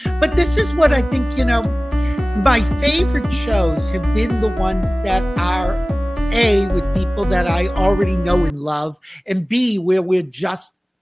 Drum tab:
HH |xxxxxxxxxxxxxxxx|xxxxxxxxxxxxxxxx|xxxxxxxxxxxxxxxx|xxxxxxxxxxxxxxxx|
BD |o---o---o---o---|o---o---o---o---|o---o---o---o---|o---o---o---o---|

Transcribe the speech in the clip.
But this is what I think, you know, my favorite shows have been the ones that are a with people that I already know and love, and B where we're just